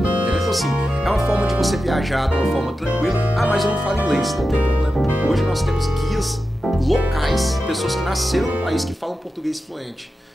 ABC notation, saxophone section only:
X:1
M:4/4
L:1/8
Q:"Swing" 1/4=215
K:Fmix
V:1 name="Saxophone section"
[B,F_Ac]4 [_A,_DFB]2 [B,FA_d]2 | [CF_Ad]4- [CFAd] z3 | [G,DFB]3 z [A,DFc] [B,FGd] [B,FGe]2 | [=B,FGe]4 [B,FGd]3 z |
[G,CEB]3 z [B,EGc]2 [G,CEB]2 | [E,^C^GA]6 z2 | [K:F] z [G,CEA]2 [A,EGc]2 [B,EGd] [A,EGc] [_G,C_EB]- | [_G,C_EB] [G,CE_A]2 [_E,B,C_G] [F,CE=A]3 z |]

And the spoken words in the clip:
Entendeu? Então, assim, é uma forma de você viajar de uma forma tranquila. Ah, mas eu não falo inglês. Não tem problema. Hoje nós temos guias locais, pessoas que nasceram no país que falam português fluente.